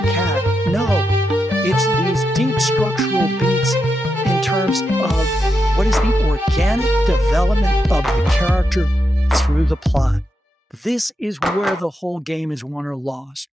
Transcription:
<<
  \new Staff \with { instrumentName = "Violin section" } { \time 4/4 \key bes \major \tempo 4 = 142 bes'8. c''16 bes'8. a'16 g'8 g'8 bes'8 d''8 | a'8. g'16 a'8. a'4~ a'16 g'4 | bes'8. c''16 bes'8. a'16 g'8 g'8 bes'8 c''8 | a'8. g'16 a'8. a'4~ a'16 g'4 |
bes'8. c''16 bes'8. a'16 g'8 g'8 bes'8 d''8 | r1 | r1 | }
  \new Staff \with { instrumentName = "Synth pluck" } { \clef bass \time 4/4 \key bes \major <g, g d'>8 g,8 g,8 d8 g,8 g,8 d'8 g8 | c8 c8 c8 ees8 c8 c8 c'8 g8 | c8 c8 c8 ees8 c8 c8 c'8 g8 | r1 |
r1 | r1 | r1 | }
  \new Staff \with { instrumentName = "808-style bass" } { \clef bass \time 4/4 \key bes \major r1 | r1 | r1 | g,,2. r16 fis,,16 g,,8~ |
g,,2~ g,,8 g,,8. g,16 g,,8 | c,2. r16 c,16 g,8 | r1 | }
  \new DrumStaff \with { instrumentName = "Drums" } \drummode { \time 4/4 r4 r4 r4 r4 | r4 r4 r4 r4 | r4 r4 r4 r4 | <cymc bd>4 r4 hc4 r16 bd16 bd8 |
r4 r4 r8 bd8 hc8 <hc bd>8 | bd4 r4 hc4 r16 bd16 bd8 | r4 r4 r4 hc8 hc8 | }
>>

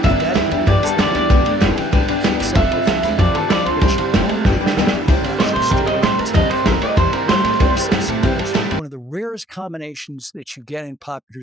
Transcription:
<<
  \new Staff \with { instrumentName = "Honky-tonk piano" } { \time 4/4 \key c \major \tempo 4 = 190 << { r1 | r1 | r1 | r2 g''16 g''8. a''16 b''8. |
r1 | r1 | r1 | } \\ { <b' d'' f''>8 <b' d'' e''>8 <b' d'' g''>8 <b' d'' g''>8 <b' d'' g''>8 <b' d'' g''>8 <b' d'' g''>8 <b' d'' g''>8 | <b' d'' g''>8 <b' d'' g''>8 <b' d'' g''>8 <b' d'' g''>8 <b' d'' g''>8 <b' d'' g''>8 <b' d'' g''>8 <b' d'' g''>8 | <c'' f'' a''>8 <c'' f'' b''>8 <c'' f'' a''>8 <c'' f'' b''>8 <c'' f'' a''>8 <c'' f'' a''>8 <c'' f'' b''>8 <c'' f'' c'''>8 | <c'' e'' g''>8 <c'' e'' a''>8 <c'' e'' g''>8 <c'' e'' a''>8 <b' d''>8 <b' d'' g''>8 <b' d'' g''>8 <b' d'' e''>8 |
<c'' e'' g''>8 <c'' e'' g''>8 <c'' e'' g''>8 <c'' e'' g''>8 <c'' e'' g''>8 <c'' e'' g''>8 <c'' e'' g''>8 <c'' e'' a''>8 | <c'' e'' a''>8 <c'' e'' g''>8 <c'' e'' g''>8 <c'' e'' g''>8 <c'' e'' a''>8 <c'' e'' g''>8 <c'' e'' g''>8 <c'' e'' a''>8 | <c'' e'' g''>8 <c'' e'' g''>8 <c'' e'' g''>8 <c'' e'' a''>8 <c'' e'' g''>8 <c'' e'' a''>8 <c'' e'' a''>8 <c'' e'' g''>8 | } >> }
  \new Staff \with { instrumentName = "Clean electric guitar" } { \time 4/4 \key c \major e''2 d''8 a'8 d''8 d''8~ | d''4. r2 r8 | e''2 d''8 a'8 d''8 c''8~ | c''4. r2 r8 |
r4 ees''8 c''8 bes'8 ees''8 c''8 bes'8 | ees''8 c''8 bes'8 ees''8 c''8 bes'8 c''4~ | c''4 r2. | }
  \new Staff \with { instrumentName = "Steel-string acoustic guitar" } { \time 4/4 \key c \major <g, d g b d' g'>8 <g b d' g'>8 <g, d g b d' g'>8 <g b d' g'>8 <g b d' g'>8 <g b d' g'>8 <g, d g b d' g'>8 <g b d' g'>8 | <g, d g b d' g'>8 <g b d' g'>8 <g, d g b d' g'>8 <g b d' g'>8 <g b d' g'>8 <g b d' g'>8 <g, d g b d' g'>8 <g b d' g'>8 | <f c' f' a'>8 <c' f' a'>8 <f c' f' a'>8 <c' f' a'>8 <f c' f' a'>8 <c' f' a'>8 <f c' f' a'>8 <c' f' a'>8 | <c g c' e' g'>8 <c' e' g'>8 <c g c' e' g'>8 <c' e' g'>8 <g b d' g'>8 <g b d' g'>8 <g, d g b d' g'>8 <g b d' g'>8 |
<c g c' e' g'>8 <c' e' g'>8 <c g c' e' g'>8 <c' e' g'>8 <g c' e' g'>8 <c' e' g'>8 <c g c' e' g'>8 <c' e' g'>8 | <c g c' e' g'>8 <c' e' g'>8 <c g c' e' g'>8 <c' e' g'>8 <g c' e' g'>8 <c' e' g'>8 <c g c' e' g'>8 <c' e' g'>8 | <c g c' e' g'>8 <c' e' g'>8 <c g c' e' g'>8 <c' e' g'>8 <g c' e' g'>8 <c' e' g'>8 <c g c' e' g'>8 <c' e' g'>8 | }
  \new Staff \with { instrumentName = "Clean electric guitar" } { \clef bass \time 4/4 \key c \major <g, d>8 <g, d>8 <g, e>8 <g, e>8 <g, d>8 <g, d>8 <g, e>8 <g, e>8 | <g, d>8 <g, d>8 <g, e>8 <g, e>8 <g, d>8 <g, d>8 <g, e>8 <g, e>8 | <f, c>8 <f, c>8 <f, d>8 <f, d>8 <f, c>8 <f, c>8 <f, d>8 <f, d>8 | <c g>8 <c g>8 <c a>8 <c a>8 <g, d>8 <g, d>8 <g, e>8 <g, e>8 |
<c g>8 <c g>8 <c a>8 <c a>8 <c g>8 <c g>8 <c a>8 <c a>8 | <c g>8 <c g>8 <c a>8 <c a>8 <c g>8 <c g>8 <c a>8 <c a>8 | <c g>8 <c g>8 <c a>8 <c a>8 <c g>8 <c g>8 <c a>8 <c a>8 | }
  \new Staff \with { instrumentName = "Upright bass" } { \clef bass \time 4/4 \key c \major g,,8 r8 d,8 e,8 g,8 r8 f,8 d,8 | b,,8 r8 f,,8 r8 b,,8 r8 d,8 g,,8 | f,,8 r8 c,8 d,8 f,8 r8 d,8 d,8 | c,8 r8 f,,8 r8 g,,8 r8 d,8 f,8 |
c,8 r8 g,8 a,8 c8 r8 a,8 g,8 | e,8 r8 a,,8 r8 e,8 r8 g,8 a,8 | c,8 r8 g,8 a,8 c8 r8 a,8 g,8 | }
  \new DrumStaff \with { instrumentName = "Drums" } \drummode { \time 4/4 <bd cymr>8 cymr8 <cymr sn>8 cymr8 <bd cymr>8 cymr8 <cymr sn>8 <cymr sn>8 | <bd cymr>8 cymr8 <cymr sn>8 cymr8 <bd cymr>8 cymr8 <cymr sn>8 <cymr sn>8 | <bd cymr>8 cymr8 <cymr sn>8 cymr8 <bd cymr>8 cymr8 <cymr sn>8 cymr8 | <bd cymr>8 cymr8 <cymr sn>8 cymr8 \tuplet 3/2 { <bd sn>8 r8 sn8 sn8 sn8 r8 } |
<bd cymr>8 cymr8 <cymr sn>8 cymr8 <bd cymr>8 cymr8 <cymr sn>8 cymr8 | <bd cymr>8 cymr8 <cymr sn>8 cymr8 <bd cymr>8 cymr8 <cymr sn>8 <cymr sn>8 | <bd cymr>8 cymr8 <cymr sn>8 cymr8 <bd cymr>8 cymr8 <cymr sn>8 cymr8 | }
>>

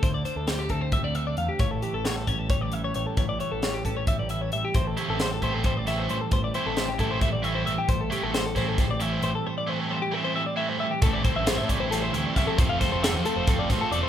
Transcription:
<<
  \new Staff \with { instrumentName = "Clean electric guitar" } { \time 7/8 \key a \phrygian \tempo 4 = 134 c''16 d''16 c''16 a'16 c''16 g'16 a'16 c''16 e''16 d''16 e''16 d''16 f''16 g'16 | cis''16 a'16 g'16 a'16 cis''16 a'16 cis''16 a'16 cis''16 d''16 e''16 cis''16 cis''16 a'16 | cis''16 d''16 cis''16 a'16 cis''16 g'16 a'16 cis''16 e''16 d''16 e''16 cis''16 e''16 g'16 | c''16 a'16 g'16 a'16 c''16 a'16 c''16 a'16 c''16 d''16 e''16 c''16 c''16 a'16 |
c''16 d''16 c''16 a'16 c''16 g'16 a'16 c''16 e''16 d''16 e''16 c''16 e''16 g'16 | c''16 a'16 g'16 a'16 c''16 a'16 c''16 a'16 c''16 d''16 e''16 c''16 c''16 a'16 | c''16 d''16 c''16 a'16 c''16 g'16 a'16 c''16 e''16 d''16 e''16 c''16 e''16 g'16 | a'16 d''16 c''16 e''16 c''16 e''16 d''16 c''16 a'16 c''16 e''16 d''16 e''16 a'16 |
c''16 f''16 c''16 c''16 e''16 c''16 a'16 c''16 a'16 d''16 c''16 a'16 d''16 c''16 | }
  \new Staff \with { instrumentName = "Overdriven electric guitar" } { \time 7/8 \key a \phrygian r2. r8 | r2. r8 | r2. r8 | r8 <e a c' e'>8 r8 <e a c' e'>8 r8 <e a c' e'>8 r8 |
r8 <e a c' e'>8 r8 <e a c' e'>8 r8 <e a c' e'>8 r8 | r8 <e a c' e'>8 r8 <e a c' e'>8 r8 <e a c' e'>8 r8 | r8 <e a c' e'>8 r8 <e a c' e'>8 r8 <e a c' e'>8 r8 | <a, e a c' e'>8 <a c' e'>8 <e a c' e'>8 <a, e a c' e'>8 <e a c' e'>8 <a, e a c' e'>8 <e a c' e'>8 |
<f a c' f' a'>8 <c' f' a'>8 <a c' f' a'>8 <f a c' f' a'>8 <a c' f' a'>8 <f a c' f' a'>8 <a c' f' a'>8 | }
  \new Staff \with { instrumentName = "Clean electric guitar" } { \clef bass \time 7/8 \key a \phrygian << { r4 g16 a16 c'8 g16 a8. a8 | r4 g8 cis'8 g4 g8~ | g4 g8 cis'8 g4 g8 | <e g c' e'>4 g8 a16 c'16 g4 g8~ |
g4 g8 a16 c'16 g4 g8~ | g4 g8 c'8 g4 g8~ | g4 g8 a16 c'16 g4 g8~ | g8 c'8 e'8 g8 c'4 g8 |
r8 c'8 d'16 r16 a8 c'4 a8 | } \\ { <d, d>8 d2 d4 | a,8 e2 e4 | a,8 e2 e4 | a,8 e2 e4 |
a,8 e2 e4 | a,8 e2 e4 | a,8 e2 e4 | a,2~ a,8 e4 |
f,2~ f,8 f4 | } >> }
  \new Staff \with { instrumentName = "Picked electric bass" } { \clef bass \time 7/8 \key a \phrygian d,8 r16 d,8. d,8 r16 d,8. e,16 r16 | a,,8 r16 a,,8. a,,8 r16 a,,8. a,,16 r16 | a,,8 r16 a,,8. a,,8 r16 a,,8. a,,16 r16 | a,,8 r16 a,,8. a,,8 r16 a,,8. a,,16 r16 |
a,,8 r16 a,,8. a,,8 r16 a,,8. a,,16 r16 | a,,8 r16 a,,8. a,,8 r16 a,,8. a,,16 r16 | r2. r8 | a,,8 r16 a,,8 a,16 r16 a,,8. d,16 r16 c,16 r16 |
f,,8 r16 f,,8 f,16 r16 f,,8. a,,16 r16 e,,16 r16 | }
  \new DrumStaff \with { instrumentName = "Drums" } \drummode { \time 7/8 <hh bd>8 hh8 <hh sn>8 <hh bd>8 <hh bd>8 hh8 hh8 | <hh bd>8 hh8 <hh sn>8 <hh bd>8 <hh bd>8 hh8 hh8 | <hh bd>8 hh8 <hh sn>8 <hh bd>8 <hh bd>8 hh8 hh8 | <hh bd>8 hh8 <hh sn>8 <hh bd>8 <hh bd>8 <hh sn>8 hh8 |
<hh bd>8 hh8 <hh sn>8 <hh bd>8 <hh bd>8 hh8 hh8 | <hh bd>8 hh8 <hh sn>8 <hh bd sn>8 <hh bd sn>8 hh8 hh8 | r4 r4 r4. | <hh bd>8 <hh bd>8 <hh sn>8 <hh bd>8 <hh sn>8 hh8 <hh bd sn>8 |
<hh bd>8 <hh bd sn>8 <hh sn>8 hh8 <hh bd>8 <hh bd sn>8 hh8 | }
>>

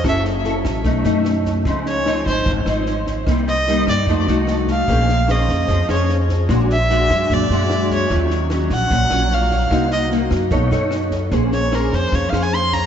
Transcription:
<<
  \new Staff \with { instrumentName = "Erhu" } { \time 4/4 \key bes \minor \tempo 4 = 149 fes''8 r2. r8 | r8 des''4 c''8 r2 | r8 ees''4 d''8 r4. f''8~ | f''4 ees''4. des''8 r4 |
r8 fes''4. d''4. des''8 | r4. ges''4. f''4~ | f''8 ees''8 r2. | r8 des''8 bes'8 c''8 \tuplet 3/2 { des''8 f''8 aes''8 } c'''8 bes''8 | }
  \new Staff \with { instrumentName = "Nylon-string guitar" } { \time 4/4 \key bes \minor << { <des' fes' a'>8 r8 <des' fes' a'>4 <a des' ees'>8 <a des' ees'>4. | <f c' ees'>4 <f c' ees'>4. <f c' ees'>4. | <g bes ees'>8 r8 <g bes ees'>4 <a ees' ges'>8 <a ees' ges'>4. | <des' aes' c''>8 r8 <des' aes' c''>4. <des' aes' c''>4. |
<aes d' fis'>8 r8 <aes d' fis'>4. <aes d' fis'>4. | <ges des' f'>4 <ges des'>4. <ges des' f'>4. | <bes ees' ges'>4 <bes ees' ges'>4 <ees' a' des''>8 <ees' a' des''>4. | <des' aes' c''>4 <des' aes' c''>4. <des' aes' c''>4. | } \\ { ges2 ces2 | des2 aes,2 | c2 f2 | bes2 f2 |
bes,2 bes,2 | ees2 bes,2 | c2 ces'2 | bes2 f2 | } >> }
  \new Staff \with { instrumentName = "Upright bass" } { \clef bass \time 4/4 \key bes \minor ges,,4. a,,8 ces,8 ges,4. | des,4. aes,,8 aes,,8 aes,,4. | c,4. g,8 f,8 c,4. | bes,,4. f,8 f,8 f,4. |
bes,,4. fis,8 fis,8 fis,4. | ees,4. bes,,8 bes,,8 bes,,4. | c,4. ges,8 ces,8 ges,4. | bes,,4. f,8 f,8 f,4. | }
  \new DrumStaff \with { instrumentName = "Drums" } \drummode { \time 4/4 <bd ss sn>8 sn8 sn8 <bd ss sn>8 <bd sn>8 sn8 <ss sn>8 <bd sn>8 | <bd sn>8 sn8 <ss sn>8 <bd sn>8 <bd sn>8 <ss sn>8 sn8 <bd sn>8 | <bd ss sn>8 sn8 sn8 <bd ss sn>8 <bd sn>8 sn8 <ss sn>8 <bd sn>8 | <bd sn>8 sn8 <ss sn>8 <bd sn>8 <bd sn>8 <ss sn>8 sn8 <bd sn>8 |
<bd ss sn>8 sn8 sn8 <bd ss sn>8 <bd sn>8 sn8 <ss sn>8 <bd sn>8 | <bd sn>8 sn8 <ss sn>8 <bd sn>8 <bd sn>8 <ss sn>8 sn8 <bd sn>8 | <bd ss sn>8 sn8 sn8 <bd ss sn>8 <bd sn>8 sn8 <ss sn>8 <bd sn>8 | <bd sn>8 sn8 <ss sn>8 <bd sn>8 <bd sn>8 <ss sn>8 sn8 <bd sn>8 | }
>>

